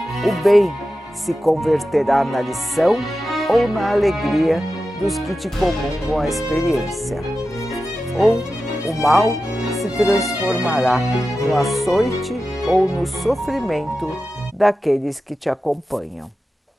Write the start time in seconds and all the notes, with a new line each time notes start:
0.07 B1 B3 F#4 B5
0.31 D#4 G#4 D#5
0.45 A#3 A#5
0.56 C#2 G#3 F4 G#5
0.80 C#4 F4 G#4 C#5
1.05 G#1 F4
1.30 C#4 F4 G#4
1.56 F#1 A#3 A#5
1.80 C#4 F#4 C#5
1.94 G#3 G#5
2.04 C#2 A#3 F#4 A#5
2.29 B3 C#4 F#4 C#5 B5
2.48 D#4
2.55 A#1 C#4 C#6
2.77 C#4 F#4 F#5
2.92 B3 B5
3.03 A#1 C#4 C#6
3.26 C#4 D#4 F#4 F#5 D#6
3.52 B1 C#4 C#6
3.75 B3 D#4 F#4 B4 F#5 B5
4.00 C#2 G#3 G#4 G#5
4.24 C#4 F4 B4 C#5
4.39 F3
4.50 F#2 F#3 A#4 F#5
4.75 C#4 F#4 A#4 C#5
5.01 C#2 D#4 F#4
5.26 C#4 A#4 C#5
5.52 G#1 G#2 D#4 C5, concert bass drum, crash
5.77 C4 G#4 G#5
5.90 A#4
6.02 D#2 C5
6.25 C4 G#4 C5 G#5
6.50 F1 F2 F4
6.75 C4 G#4 G#5
6.87 G#4
6.97 C2 G#4
7.22 C4 G#4 G#5
7.35 C5
7.47 A#1 A#2 G4 A#4
7.71 C#4 F4 A#5
7.84 D#5
7.96 F1 F2 F4 C#5
8.19 C#4 F4 C5 A#5
8.44 A#1 A#2 C#4 C#5
8.53 D#5
8.59 C#5
8.67 D#4 G4 A#5
8.82 D#5
8.92 A#1 A#2 D#4 G5
9.16 D#4 G4 A#5
9.39 A#1 A#2 F#4 C#5
9.64 C#4 F#4 A#5
9.87 A#1 A#2 C#4 F5
10.13 C#4 F#4 A#5
10.38 B1 B2 B3 D#5
10.62 G#3 F#4 G#5
10.87 B1 B2 F#4
11.12 G#3 F#4 G#4 G#5
11.36 C#2 C#3 G#4 B4
11.43 C#5
11.49 B4
11.61 G#3 F4 C#6
11.74 A#4
11.85 F#1 F#2 F#4 B4
12.10 F#3 F#4 A#4 C#6
12.36 C#2 C#3 G#4
12.62 F#3 G#4 C#6
12.87 C#2 C#3 G#4 D#5
13.13 F3 G#4 A#4 F#5 C#6
13.37 F#1 F#2 C#5 A#5, triangle
13.61 F#3 C#4 F#4 C#5
13.73 B4 G#5
13.86 C#2 C#5 A#5
14.09 F#3 C#4 F#4 C#5 D#5 B5
14.36 B1 B2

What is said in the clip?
o bem se converterá na lição ou na alegria dos que te comungam a experiência, ou o mal se transformará no açoite ou no sofrimento daqueles que te acompanham.